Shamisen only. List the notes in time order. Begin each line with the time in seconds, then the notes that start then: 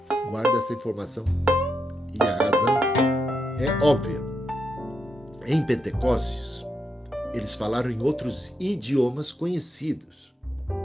0.10 G#4
0.45 C5
1.48 C5
1.68 D5
2.21 D#5
2.40 D5
2.53 C5
2.67 G#4
2.82 G4
2.98 C4